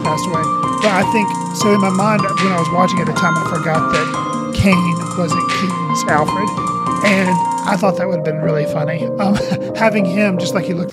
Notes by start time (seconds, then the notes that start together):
Already playing: A#2 D3 F3 A#3 C4 D4 A#4 C5 D6
0.05 A#1 A#2 A#5 C6, kick, closed hi-hat
0.24 C2 A#2, closed hi-hat
0.34 A#1 D6, kick
0.44 D3 D6, closed hi-hat
0.63 A#1 C4 C6, kick, closed hi-hat
0.68 closed hi-hat
0.73 closed hi-hat
0.78 closed hi-hat
0.83 A#2, clap, closed hi-hat
0.89 closed hi-hat
0.96 closed hi-hat
1.02 A#1 A#2 A#5, kick, closed hi-hat
1.09 closed hi-hat
1.12 closed hi-hat
1.15 closed hi-hat
1.22 A#3, closed hi-hat
1.28 closed hi-hat
1.35 closed hi-hat
1.41 F3, closed hi-hat
1.46 closed hi-hat
1.51 closed hi-hat
1.56 closed hi-hat
1.61 C2 C3 G3 D#4 C5 C6 D6, kick, closed hi-hat
1.80 C3, closed hi-hat
1.85 closed hi-hat
1.90 D#6, closed hi-hat
1.95 closed hi-hat
1.99 D#3 D#6, closed hi-hat
2.19 C2 C4 C6 D6, kick, closed hi-hat
2.29 closed hi-hat
2.38 A#1 C3, clap, closed hi-hat
2.58 C3 C6, closed hi-hat
2.77 A#3 C6
2.97 C2 G3, kick, closed hi-hat
3.07 C3, kick, closed hi-hat
3.16 C2 C3 C6 F6, kick, closed hi-hat
3.36 C3, closed hi-hat
3.46 C2 D#6, kick
3.55 D#3 D#6, closed hi-hat
3.74 C3 C4 D6, kick, closed hi-hat
3.94 C3, clap, closed hi-hat
4.01 closed hi-hat
4.07 closed hi-hat
4.14 G2 C3 C6 D#6, kick, closed hi-hat
4.33 A#3, closed hi-hat
4.53 G3, closed hi-hat
4.59 closed hi-hat
4.66 closed hi-hat
4.72 A#1 A#2 F3 D4 A#4 C6 D6, kick, closed hi-hat
4.79 closed hi-hat
4.85 closed hi-hat
4.92 A#2, closed hi-hat
4.97 closed hi-hat
5.01 D#6, closed hi-hat
5.06 closed hi-hat
5.11 D3 D#6, closed hi-hat
5.31 A#1 C4 C6 D6, kick, closed hi-hat
5.40 closed hi-hat
5.50 A#2, clap, closed hi-hat
5.70 A#2 C6, closed hi-hat
5.89 A#3 C6
6.09 A#1 F3, kick, closed hi-hat
6.18 A#1, kick, closed hi-hat
6.28 A#1 A#2 A#5 C6, kick, closed hi-hat
6.47 C2 A#2, closed hi-hat
6.57 A#1 D6, kick
6.67 D3 D6, closed hi-hat
6.86 A#1 C4 C6, kick, closed hi-hat
6.91 closed hi-hat
6.96 closed hi-hat
7.01 closed hi-hat
7.06 A#2, clap, closed hi-hat
7.13 closed hi-hat
7.19 closed hi-hat
7.26 A#2 A#5, closed hi-hat
7.32 closed hi-hat
7.35 closed hi-hat
7.38 closed hi-hat
7.45 A#3, closed hi-hat
7.51 closed hi-hat
7.58 closed hi-hat
7.64 F3, closed hi-hat
7.69 closed hi-hat
7.74 closed hi-hat
7.79 closed hi-hat
7.84 C2 C3 G3 D#4 A#4 C5
8.03 C3
8.13 D#5
8.23 D#3 D#5
8.42 C2 C4 D5
8.62 A#1 C3
8.81 C3 C5
9.01 A#3 C5
9.20 C2 G3
9.30 C3
9.40 C2 C3 C5
9.59 C3
9.69 C2 D#5
9.79 D#3 D#5
9.98 C3 C4 D5
10.18 C3
10.37 G2 C3 C5
10.57 A#3
10.77 G3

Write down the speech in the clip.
passed away. But I think so. In my mind, when I was watching at the time, I forgot that Caine wasn't Keaton's Alfred, and I thought that would have been really funny. Um, having him just like he looked